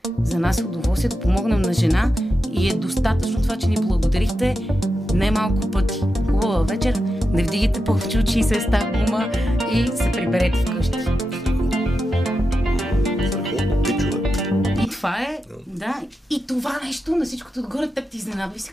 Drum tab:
HH |xxxxxxxx|xxxxxxxx|xxxxxxxx|xxxxxxxx|

HH |xxxxxxxx|xxxxxxxx|xxxxxxxx|